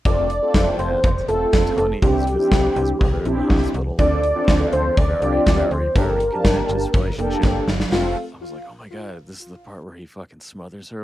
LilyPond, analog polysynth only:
\new Staff \with { instrumentName = "Analog polysynth" } { \time 4/4 \key f \major \tempo 4 = 122 <a c' f' a'>8 r16 <a c' f' a'>4 r8. <a c' f' a'>4 r8 | <c' d' e' g'>8 r16 <c' d' e' g'>4 r8. <c' d' e' g'>4 r8 | <c' d' f' a'>8 r16 <c' d' f' a'>4 r8. <c' d' f' g'>4 r8 | <bes d' g' a'>8 r16 <bes d' g' a''>4 r8. <bes d' g' a'>4 r8 |
<a c' f' a'>8 r2. r8 | }